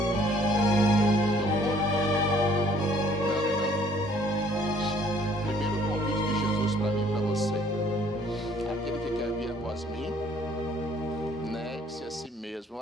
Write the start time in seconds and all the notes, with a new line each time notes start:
Already playing: A#1 A#2 G4 C#5 C#6
0.13 G#1 G#2 F4 C5 D5 G#5
0.57 A#4 C5
1.00 G#4 C5
1.44 G1 G2 D#4 A#4 D5 G5
1.87 D#4
2.32 F4
2.77 D#4 A#4 C#5 G#5
3.21 A#5
4.09 G#1 G#2 D#4 C5 G#5
4.54 F4 D#5
4.99 F4 C5
5.45 D#4 A#4 A#5
5.91 C6
6.80 G#4 C5
7.25 G4
7.70 F4 G#4
8.18 A#1 A#2 F4 A#4 D5
9.65 D#2 D#3 G4 A#4 D#5